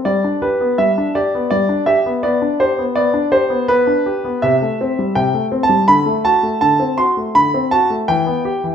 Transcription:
<<
  \new Staff \with { instrumentName = "Grand piano" } { \time 3/4 \key g \major \tempo 4 = 82 d''8 b'8 e''8 d''8 d''8 e''8 | d''8 c''8 d''8 c''8 b'4 | e''4 \tuplet 3/2 { g''4 a''8 } b''8 a''8 | a''8 c'''8 b''8 a''8 g''4 | }
  \new Staff \with { instrumentName = "Grand piano" } { \time 3/4 \key g \major g16 d'16 g'16 b16 g16 d'16 g'16 b16 g16 d'16 g'16 b16 | b16 d'16 g'16 b16 b16 d'16 g'16 b16 b16 d'16 g'16 b16 | c16 a16 c'16 g16 c16 a16 c'16 g16 d16 a16 fis'16 a16 | d16 c'16 fis'16 a16 d16 c'16 fis'16 a16 e16 b16 g'16 e16 | }
>>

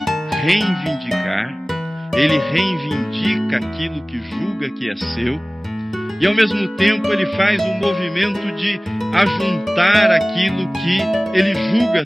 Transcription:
\new Staff \with { instrumentName = "Nylon-string guitar" } { \time 3/4 \key a \major \tempo 4 = 111 << { a''8 gis''8 fis''8 e''8 dis''8 r8 | b'8. d''16 cis''8 b'8 a'8 fis'8 | e'2~ e'8 r8 | r8 fis'16 gis'16 a'8 b'8 cis''8 d''8~ |
d''8 e''8 cis''8. b'16 gis'4~ | gis'16 b'16 a'16 b'16 cis''8 d''8 e''8 fis''8~ | fis''8 gis''8 e''16 d''16 cis''16 d''16 cis''8 e''8 | } \\ { dis4 <fis bis>4 <fis bis>4 | e4 <gis b>4 <a, a cis'>4 | e,4 <a cis'>4 <e, gis b>4 | a,4 <a cis'>4 <a cis'>4 |
a,4 <gis e'>4 <gis e'>4 | a,4 <a e'>4 <a e'>4 | cis4 <a e'>4 <a e'>4 | } >> }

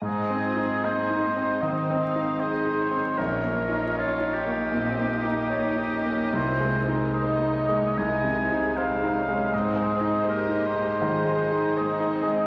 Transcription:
<<
  \new Staff \with { instrumentName = "Oboe" } { \time 4/4 \key aes \major \tempo 4 = 77 aes'4 c''4 ees''4 c''4 | bes'4 f'8 g'2~ g'8 | c''8 r8 ees''4 aes''4 f''4 | ees''4 bes'8 c''4. ees''4 | }
  \new Staff \with { instrumentName = "Violin section" } { \time 4/4 \key aes \major << { ees''4 ees''4 c''8 f''8 ees''8 des''8 | des''2 ees''2~ | ees''4 c''8 des''8 ees''8 c''8 c''4 | c''4 ees''4 ees''4 c''4 | } \\ { aes'2 c''4 c''4 | des''4 bes'2.~ | bes'1 | aes'4 c''4 c''4 aes'4 | } >> }
  \new Staff \with { instrumentName = "Grand piano" } { \time 4/4 \key aes \major \tuplet 3/2 { aes,8 c'8 ees'8 ees''8 ees'8 c'8 ees8 c'8 ees'8 ees''8 ees'8 c'8 } | \tuplet 3/2 { bes,,8 bes8 ees'8 des''8 ees'8 bes8 bes,8 bes8 ees'8 des''8 ees'8 bes8 } | \tuplet 3/2 { c,8 aes8 ees'8 c''8 ees'8 aes8 c,8 c8 ees'8 c''8 ees'8 aes8 } | \tuplet 3/2 { aes,8 aes8 ees'8 c''8 ees'8 aes8 ees8 aes8 ees'8 c''8 ees'8 aes8 } | }
  \new Staff \with { instrumentName = "Viola section" } { \time 4/4 \key aes \major << { ees'8 f'8 ees'4 ees'4 aes'4 | f'2 ees'4 ees'4 | f'8 ees'4. ees'4 c'8 des'8 | ees'4 g'4 f'8 ees'4. | } \\ { c'4 bes8 aes8 c'4 ees'4 | des'8 des'4. c'8 bes8 ees'8 des'8 | c'4 bes4 aes2 | c'8 c'8 bes4 aes4 bes8 c'8 | } >> }
>>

